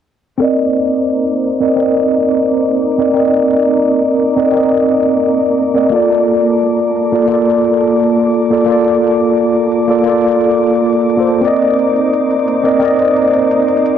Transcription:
0.38 string section A#3 D#4 C5 D6, tine electric piano C4 A#4, closed hi-hat
0.42 tine electric piano D5 D#5
0.58 closed hi-hat
0.75 closed hi-hat
0.93 closed hi-hat
1.10 closed hi-hat
1.27 closed hi-hat
1.36 closed hi-hat
1.45 closed hi-hat
1.60 tine electric piano C4 A#4 D5 D#5, closed hi-hat
1.76 tine electric piano C4 A#4 D5, closed hi-hat
1.82 tine electric piano D#5
1.96 closed hi-hat
2.13 closed hi-hat
2.31 closed hi-hat
2.48 closed hi-hat
2.65 closed hi-hat
2.74 closed hi-hat
2.82 closed hi-hat
2.98 tine electric piano C4 A#4 D5 D#5, closed hi-hat
3.14 tine electric piano C4 A#4 D5, string section A#4, closed hi-hat
3.20 tine electric piano D#5
3.34 closed hi-hat
3.51 closed hi-hat
3.69 closed hi-hat
3.86 closed hi-hat
4.03 closed hi-hat
4.12 closed hi-hat
4.20 closed hi-hat
4.36 tine electric piano C4 A#4 D5 D#5, closed hi-hat
4.52 tine electric piano C4 A#4, closed hi-hat
4.56 tine electric piano D5 D#5
4.72 closed hi-hat
4.89 closed hi-hat
5.07 closed hi-hat
5.24 closed hi-hat
5.41 closed hi-hat
5.50 closed hi-hat
5.58 closed hi-hat
5.74 tine electric piano C4 A#4 D5 D#5, closed hi-hat
5.90 tine electric piano A#3 F4 A4, string section A4 D6, closed hi-hat
5.96 tine electric piano D5
6.10 closed hi-hat
6.27 closed hi-hat
6.44 closed hi-hat
6.62 closed hi-hat
6.79 closed hi-hat
6.88 closed hi-hat
6.96 closed hi-hat
7.12 tine electric piano A#3 F4 A4 D5, closed hi-hat
7.28 tine electric piano A#3 F4, closed hi-hat
7.32 tine electric piano A4 D5
7.48 closed hi-hat
7.65 closed hi-hat
7.82 closed hi-hat
8.00 closed hi-hat
8.17 closed hi-hat
8.26 closed hi-hat
8.34 closed hi-hat
8.50 tine electric piano A#3 F4 A4 D5, closed hi-hat
8.66 tine electric piano A#3 F4, closed hi-hat
8.70 tine electric piano A4 D5
8.86 closed hi-hat
9.03 closed hi-hat
9.20 closed hi-hat
9.38 closed hi-hat
9.55 closed hi-hat
9.63 closed hi-hat
9.72 closed hi-hat
9.88 tine electric piano A#3 F4 A4 D5, closed hi-hat
10.03 tine electric piano A#3 F4 A4, closed hi-hat
10.09 tine electric piano D5
10.24 closed hi-hat
10.32 closed hi-hat
10.41 closed hi-hat
10.58 closed hi-hat
10.75 closed hi-hat
10.84 closed hi-hat
10.93 closed hi-hat
11.01 closed hi-hat
11.10 closed hi-hat
11.17 tine electric piano A#3 F4 A4 C5
11.27 closed hi-hat
11.41 string section A#3 D#4 C5, tine electric piano C4 A#4 D5, closed hi-hat
11.47 tine electric piano D#5
11.62 closed hi-hat
11.79 closed hi-hat
11.96 closed hi-hat
12.13 closed hi-hat
12.31 closed hi-hat
12.39 closed hi-hat
12.48 closed hi-hat
12.63 tine electric piano C4 A#4 D5 D#5, closed hi-hat
12.79 tine electric piano C4 A#4, closed hi-hat
12.83 tine electric piano D5 D#5
13.00 closed hi-hat
13.17 closed hi-hat
13.34 closed hi-hat
13.51 closed hi-hat
13.68 closed hi-hat
13.77 closed hi-hat
13.86 closed hi-hat

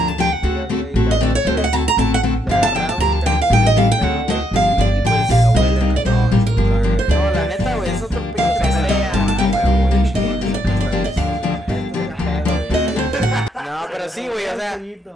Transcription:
Already playing: upright bass D2, steel-string acoustic guitar D3 F3 A#3 D4 G4
0.08 steel-string acoustic guitar A5
0.18 steel-string acoustic guitar D3 F3 A#3 D4 G4 G5
0.33 steel-string acoustic guitar F#5
0.43 upright bass D2, steel-string acoustic guitar D3 A3 C4 F#4 A4
0.69 steel-string acoustic guitar D3 A3 C4 F#4 A4
0.94 upright bass A1, steel-string acoustic guitar D3 A3 C4 F#4 A4
1.11 steel-string acoustic guitar D#5
1.20 steel-string acoustic guitar D3 A3 C4 F#4 A4 D5
1.35 steel-string acoustic guitar C#5
1.45 upright bass D2, steel-string acoustic guitar D3 A3 C4 F#4 A4 C5
1.57 steel-string acoustic guitar D#5
1.64 steel-string acoustic guitar F#5
1.72 steel-string acoustic guitar D3 A3 C4 F#4 A4 A5
1.88 steel-string acoustic guitar A#5
1.97 upright bass A1, steel-string acoustic guitar D3 A3 C4 F#4 A4 A5
2.14 steel-string acoustic guitar F#5
2.23 steel-string acoustic guitar D3 A3 C4 F#4 A4
2.47 upright bass G1, steel-string acoustic guitar D3 F3 A#3 D4 G4
2.51 steel-string acoustic guitar F5
2.63 steel-string acoustic guitar A5
2.75 steel-string acoustic guitar D3 F3 A#3 D4 G4 G5
2.89 steel-string acoustic guitar A5
2.98 upright bass D2, steel-string acoustic guitar D3 F3 A#3 D4 G4 A#5
3.13 steel-string acoustic guitar A5
3.26 steel-string acoustic guitar D3 F3 A#3 D4 G4 G5
3.42 steel-string acoustic guitar F5
3.50 upright bass A1, steel-string acoustic guitar D#3 G3 C4 G4 A4 G5
3.66 steel-string acoustic guitar D#5
3.76 steel-string acoustic guitar D#3 G3 C4 G4 A4 F5
3.92 steel-string acoustic guitar G5
4.01 upright bass D2, steel-string acoustic guitar D3 A3 C4 F#4 A4 F#5
4.28 steel-string acoustic guitar D3 A3 C4 F#4 A4 D#5
4.51 upright bass G1, steel-string acoustic guitar D3 F3 A#3 D4 G4
4.56 steel-string acoustic guitar F5
4.77 upright bass G1, steel-string acoustic guitar D3 F3 A#3 D4 G4 D5
5.02 upright bass A1, steel-string acoustic guitar D3 F3 A#3 D4 G4 G5
5.29 upright bass A#1, steel-string acoustic guitar D3 F3 A#3 D4 G4 F5
5.54 upright bass C2, steel-string acoustic guitar C3 G3 A#3 D#4 G4 D#5
5.80 steel-string acoustic guitar C3 G3 A#3 D#4 G4
5.96 steel-string acoustic guitar D5
6.05 upright bass A#1, steel-string acoustic guitar C3 G3 A#3 D#4 G4 C5
6.31 upright bass A1, steel-string acoustic guitar C3 G3 A#3 D#4 G4
6.47 steel-string acoustic guitar A#4
6.57 upright bass G1, steel-string acoustic guitar D3 F3 A#3 D4 G4
6.83 steel-string acoustic guitar D3 F3 A#3 D4 G4
6.99 steel-string acoustic guitar C5
7.08 upright bass D2, steel-string acoustic guitar D3 F3 A#3 D4 G4 D5
7.34 steel-string acoustic guitar D3 F3 A#3 D4 G4
7.59 upright bass G1, steel-string acoustic guitar D3 F3 A#3 D4 G4
7.85 steel-string acoustic guitar D3 F3 A#3 D4 G4
8.10 upright bass D2, steel-string acoustic guitar D3 F3 A#3 D4 G4
8.37 steel-string acoustic guitar D3 F3 A#3 D4 G4 F5
8.61 upright bass C2, steel-string acoustic guitar C3 G3 A#3 D#4 G4 G5
8.89 steel-string acoustic guitar C3 G3 A#3 D#4 G4 D#5
9.13 upright bass G1, steel-string acoustic guitar C3 G3 A#3 D#4 G4 A5
9.28 steel-string acoustic guitar A5
9.38 steel-string acoustic guitar C3 G3 A#3 D#4 G4 G5
9.53 steel-string acoustic guitar F5
9.63 upright bass C2, steel-string acoustic guitar C3 G3 A#3 D#4 G4
9.91 steel-string acoustic guitar C3 G3 A#3 D#4 G4
10.14 upright bass G1, steel-string acoustic guitar C3 G3 A#3 D#4 G4 D#5
10.41 steel-string acoustic guitar C3 G3 A#3 D#4 G4
10.54 steel-string acoustic guitar D5
10.64 upright bass G1, steel-string acoustic guitar D3 F3 A#3 D4 G4
10.81 steel-string acoustic guitar D5
10.92 steel-string acoustic guitar D3 F3 A#3 D4 G4
11.04 steel-string acoustic guitar D5 D#5
11.16 upright bass D2, steel-string acoustic guitar D3 F3 A#3 D4 G4 F5
11.43 steel-string acoustic guitar D3 F3 A#3 D4 G4
11.68 upright bass G1, steel-string acoustic guitar D3 F3 A#3 D4 G4
11.94 steel-string acoustic guitar D3 F3 A#3 D4 G4
12.19 upright bass D2, steel-string acoustic guitar D3 F3 A#3 D4 G4
12.45 steel-string acoustic guitar D3 F3 A#3 D4 G4 D5
12.69 upright bass D2, steel-string acoustic guitar D3 A3 C4 F#4 A4
12.74 steel-string acoustic guitar D#5
12.88 steel-string acoustic guitar D5
12.96 steel-string acoustic guitar D3 A3 C4 F#4 A4 C5
13.13 steel-string acoustic guitar C5
13.20 upright bass A1, steel-string acoustic guitar D3 A3 C4 F#4 A4 F#5

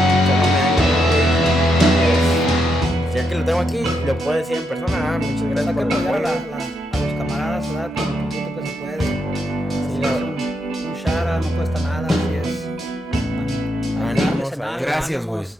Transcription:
Already playing: fingered electric bass F#1, distorted electric guitar F#2 C#3 F#3 A#3 C#4 F#4, lead electric guitar F#5
0.09 overdriven electric guitar F#3 A#3 C#4 F#4, ride
0.42 distorted electric guitar F#2 C#3 F#3, overdriven electric guitar A#3 C#4 F#4, ride
0.77 fingered electric bass E1, distorted electric guitar E2 B2 E3 G#4, overdriven electric guitar E3 G#3 B3 E4, lead electric guitar E5, kick, ride
1.11 overdriven electric guitar G#3 B3 E4, ride
1.44 fingered electric bass E2, distorted electric guitar E3 B3 E4 G#4, ride
1.78 overdriven electric guitar E3 G#3 B3 E4, distorted electric guitar G#4, snare, ride
2.14 overdriven electric guitar E3 G#3 B3 E4, ride
2.47 fingered electric bass E1, distorted electric guitar E2 B2 E3 G#4, overdriven electric guitar G#3 B3 E4, ride
2.82 fingered electric bass E1, clean electric guitar E3 B3 E4 F#4 B4, kick, closed hi-hat
3.16 clean electric guitar E4 F#4 B4, closed hi-hat
3.51 closed hi-hat
3.84 fingered electric bass E1, clean electric guitar E3 B3 E4 F#4 B4, cross-stick, closed hi-hat
4.19 clean electric guitar B3 E4 F#4 B4, closed hi-hat
4.53 clean electric guitar E4 F#4 B4, closed hi-hat
4.87 fingered electric bass A1, clean electric guitar A3 B3 E4 A4, kick, closed hi-hat
5.21 clean electric guitar B3 E4 A4, closed hi-hat
5.56 closed hi-hat
5.90 clean electric guitar A3 B3 E4 A4, cross-stick, closed hi-hat
6.24 clean electric guitar A3 B3 E4 A4, closed hi-hat
6.58 clean electric guitar B3 E4 A4, closed hi-hat
6.93 fingered electric bass D2, clean electric guitar D3 F#3 A3 D4 A4, kick, closed hi-hat
7.27 clean electric guitar A3 D4 A4, closed hi-hat
7.63 closed hi-hat
7.96 fingered electric bass D2, clean electric guitar D3 F#3 A3 D4 A4, cross-stick, closed hi-hat
8.30 clean electric guitar F#3 A3 D4 A4, closed hi-hat
8.65 clean electric guitar A3 D4 A4, closed hi-hat
8.99 fingered electric bass G1, clean electric guitar G3 B3 D4 A4, kick, closed hi-hat
9.33 clean electric guitar B3 D4 A4, closed hi-hat
9.70 closed hi-hat
10.03 clean electric guitar G3 B3 D4 A4, cross-stick, closed hi-hat
10.36 clean electric guitar G3 B3 D4 A4, closed hi-hat
10.70 clean electric guitar B3 D4 A4, closed hi-hat
11.06 fingered electric bass E1, clean electric guitar E3 F#3 B3 E4 B4, kick, closed hi-hat
11.40 clean electric guitar B3 E4 B4, closed hi-hat
11.76 closed hi-hat
12.09 fingered electric bass E1, clean electric guitar E3 F#3 B3 E4 B4, snare, closed hi-hat
12.43 clean electric guitar F#3 B3 E4 B4, closed hi-hat
12.78 clean electric guitar B3 E4 B4, closed hi-hat
13.13 fingered electric bass A1, clean electric guitar A3 B3 E4 A4, kick, closed hi-hat
13.47 clean electric guitar B3 E4 A4, closed hi-hat
13.83 closed hi-hat
14.15 clean electric guitar A3 B3 E4 A4, snare, closed hi-hat

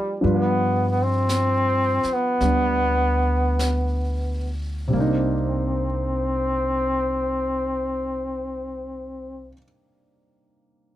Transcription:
Already playing: grand piano F3 G3 A#3 C#4 D#4, trombone G3
0.21 upright bass G2, grand piano F3 G3 D4 B4, brush sweep
0.26 grand piano F4
0.34 trombone B3
0.89 trombone B3
1.03 trombone C4
1.29 snare, hi-hat pedal
2.03 muted upright bass stroke, snare
2.13 trombone B3
2.41 upright bass D2, grand piano G3 B3 D4, brush sweep, snare
3.59 snare, hi-hat pedal
4.88 grand piano C3 G3
4.93 upright bass C2, grand piano A#3 D4
4.98 trombone C4, grand piano D#4

